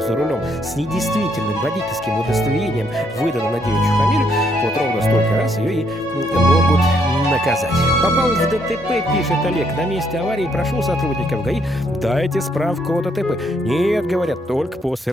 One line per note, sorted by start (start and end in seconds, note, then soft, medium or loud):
0.00 0.40 E2 soft
0.00 0.64 E3 medium
0.00 0.43 A3 soft
0.00 0.43 C#4 soft
0.00 0.29 E4 medium
0.00 0.63 E4 soft
0.00 0.63 E4 medium
0.00 0.17 A4 soft
0.00 0.41 A4 medium
0.00 0.16 C#5 soft
0.00 0.39 C#5 soft
0.00 0.17 E5 soft
0.18 0.41 A4 medium
0.18 0.43 A4 soft
0.18 0.39 D5 medium
0.18 0.26 D5 soft
0.18 0.25 F#5 medium
0.40 0.78 E1 medium
0.40 0.78 E2 medium
0.40 0.89 E2 soft
0.40 0.76 E4 soft
0.40 0.48 G#4 soft
0.40 0.52 G#4 soft
0.40 0.76 B4 medium
0.40 0.65 B4 soft
0.40 0.48 E5 soft
0.40 0.50 E5 medium
0.40 0.64 G#5 medium
0.64 0.89 B3 soft
0.64 0.72 F#4 soft
0.64 0.90 B4 soft
0.64 0.72 F#5 medium
0.64 0.73 F#5 medium
0.64 0.70 A5 medium
0.87 1.26 A1 medium
0.87 2.23 A2 medium
0.87 1.26 A2 medium
0.87 2.21 C#5 medium
0.87 1.54 A5 medium
0.87 1.55 A5 medium
0.87 1.55 C#6 medium
0.99 2.26 E3 soft
1.10 2.12 A3 medium
1.22 1.44 C#4 medium
1.33 1.89 A4 medium
1.45 2.00 C#4 medium
1.55 1.78 C#5 medium
1.55 1.63 G#5 medium
1.55 1.64 G#5 medium
1.55 1.62 B5 medium
1.68 3.63 A5 medium
1.78 2.26 C#5 medium
1.78 1.86 E5 medium
1.78 1.87 E5 medium
1.78 2.02 A5 medium
1.90 3.63 A4 medium
2.01 2.26 C#4 medium
2.01 2.10 E5 medium
2.01 2.24 E5 medium
2.01 2.24 G#5 medium
2.13 2.34 A3 medium
2.24 2.63 A1 medium
2.24 3.63 A2 medium
2.24 2.63 A2 medium
2.24 2.70 A4 medium
2.24 2.70 D#5 medium
2.24 2.70 F#5 medium
2.36 3.63 A3 medium
2.47 3.49 B3 medium
2.59 3.38 D#4 medium
2.70 3.27 F#4 medium
2.70 3.15 B4 medium
2.82 4.16 B4 medium
2.93 3.01 C#5 medium
2.93 3.02 C#5 medium
2.93 3.15 D#5 medium
2.93 3.00 E5 medium
3.05 3.64 F#5 medium
3.16 3.62 C#5 medium
3.16 3.24 D#5 medium
3.16 3.64 D#5 medium
3.16 3.23 F#5 medium
3.28 3.63 F#4 medium
3.38 3.63 D#4 medium
3.38 3.46 E5 medium
3.38 3.47 E5 medium
3.38 3.46 G#5 medium
3.50 3.83 B3 medium
3.61 4.00 G#1 medium
3.61 4.99 G#2 medium
3.61 3.99 G#2 medium
3.61 4.07 B4 medium
3.61 4.28 G#5 medium
3.61 4.29 B5 loud
3.73 5.00 G#3 medium
3.84 4.86 B3 medium
3.95 4.74 D4 medium
4.07 4.63 E4 medium
4.07 4.52 G#4 medium
4.18 4.99 B4 medium
4.29 4.51 D5 medium
4.29 4.52 F#5 medium
4.29 4.52 A5 loud
4.41 5.76 E5 medium
4.52 4.97 B4 medium
4.52 5.00 D5 medium
4.52 4.60 E5 medium
4.52 4.61 E5 loud
4.52 4.75 G#5 loud
4.64 5.42 E4 medium
4.74 5.00 D4 medium
4.74 4.82 D5 loud
4.74 4.83 D5 medium
4.74 4.97 F#5 loud
4.87 5.00 B3 medium
4.97 5.36 A1 medium
4.97 5.36 A2 medium
4.97 6.35 A2 medium
4.97 5.42 C#5 medium
4.97 5.43 C#5 medium
4.97 5.42 E5 medium
5.09 6.35 E3 medium
5.21 6.20 A3 medium
5.32 6.09 C#4 medium
5.43 5.98 E4 medium
5.43 5.88 A4 medium
5.55 6.35 A4 medium
5.66 5.87 C#5 medium
5.77 6.35 E5 medium
5.88 6.88 C#5 medium
5.88 6.76 C#5 medium
5.99 6.35 E4 medium
6.10 6.54 C#4 medium
6.21 6.35 A3 medium
6.32 6.71 F1 medium
6.32 6.71 F2 loud
6.32 7.71 F3 medium
6.32 6.75 G#5 loud
6.32 6.75 C#6 loud
6.55 6.77 C#4 medium
6.67 7.33 G#4 medium
6.77 7.45 C#4 medium
6.77 7.22 D5 medium
6.77 7.00 F#5 loud
6.77 6.84 A5 medium
6.89 7.11 C#5 medium
7.01 7.22 G#5 medium
7.01 7.23 G#5 loud
7.01 7.09 G#5 medium
7.01 7.23 B5 loud
7.12 8.25 C#5 medium
7.23 7.68 C#5 medium
7.23 7.31 F#5 loud
7.23 7.32 F#5 medium
7.23 7.71 G#5 medium
7.23 7.46 A5 loud
7.35 7.71 G#4 medium
7.46 7.91 C#4 medium
7.46 7.54 F5 medium
7.46 7.55 F5 medium
7.46 7.53 G#5 loud
7.58 7.71 G#3 medium
7.69 8.07 E1 medium
7.69 8.07 E2 medium
7.69 9.08 E3 medium
7.69 8.14 C#5 medium
7.69 8.36 C#6 loud
7.69 8.37 E6 loud
7.81 9.08 A#3 medium
7.92 8.93 C#4 medium
8.03 8.82 F#4 medium
8.15 8.70 A#4 medium
8.15 8.59 E5 medium
8.26 9.08 C#5 medium
8.37 8.60 B4 medium
8.37 8.47 B4 medium
8.37 8.44 D5 medium
8.37 8.59 F#5 medium
8.49 9.08 A#5 medium
8.61 9.05 C#5 medium
8.61 8.69 C#5 medium
8.61 8.84 C#5 medium
8.61 8.67 E5 loud
8.61 9.74 F#5 medium
8.71 9.08 A#4 medium
8.83 9.39 F#4 medium
8.83 8.92 D5 medium
8.83 9.06 D5 medium
8.83 9.05 F#5 loud
8.94 9.08 C#4 medium
9.05 9.44 D2 medium
9.05 10.46 D3 medium
9.05 9.44 D3 medium
9.05 9.51 D5 medium
9.05 9.14 F#5 medium
9.05 9.28 F#5 loud
9.05 9.11 B5 loud
9.17 10.32 F#3 soft
9.28 9.51 B3 medium
9.28 9.36 F#5 medium
9.28 9.51 F#5 medium
9.28 9.35 A5 loud
9.40 10.08 F#4 medium
9.52 10.20 B3 medium
9.52 9.97 B4 medium
9.52 9.60 E5 medium
9.52 9.74 E5 medium
9.52 9.58 G#5 medium
9.63 9.85 B4 medium
9.74 9.98 F#5 medium
9.74 9.97 F#5 medium
9.74 9.84 F#5 medium
9.74 9.80 A5 medium
9.86 10.46 B4 medium
9.98 10.44 B4 medium
9.98 10.06 E5 medium
9.98 11.14 F#5 medium
9.98 10.04 G#5 medium
10.09 10.78 F#4 soft
10.21 10.47 B3 soft
10.21 10.29 D5 medium
10.21 10.44 F#5 medium
10.33 11.41 F#3 soft
10.44 10.84 C#2 medium
10.44 11.37 C#3 medium
10.44 10.84 C#3 medium
10.44 11.59 C#5 medium
10.44 11.62 C#5 medium
10.44 11.60 C#5 medium
10.44 11.62 G#5 medium
10.56 11.49 G#3 soft
10.68 11.61 C#4 medium
10.80 11.40 F#4 soft
10.91 11.14 C#3 medium
10.91 11.87 G#4 soft
11.03 14.82 C#5 soft
11.15 11.23 E3 medium
11.15 11.40 F#5 soft
11.38 11.78 C#2 medium
11.38 11.87 C#3 medium
11.38 11.62 F3 medium
11.50 11.87 G#3 soft
11.62 11.70 C#3 medium
11.62 12.29 C#4 medium
11.73 11.87 F4 soft
11.85 13.24 F#2 medium
11.85 12.24 F#3 medium
12.07 13.24 C#3 soft
12.31 12.99 C#4 soft
12.31 12.52 C#4 medium
12.31 12.48 C#5 soft
12.31 12.40 A5 soft
12.54 12.76 D4 medium
12.54 13.25 A4 soft
12.77 12.87 E4 medium
12.77 13.25 F#4 soft
12.77 12.93 C#5 soft
12.77 12.86 A5 soft
12.99 13.67 C#4 soft
12.99 13.09 F#4 medium
13.23 14.61 F2 soft
13.23 13.61 F3 medium
13.23 13.33 G#4 medium
13.46 14.61 F3 soft
13.46 14.35 F4 medium
13.68 14.35 C#4 soft
13.68 13.85 C#5 soft
13.68 13.77 B5 soft
13.91 14.61 B4 soft
14.13 14.61 G#4 soft
14.13 14.30 C#5 soft
14.13 14.23 B5 soft
14.36 14.82 C#4 soft
14.59 14.82 F#2 soft
14.59 14.82 F#3 medium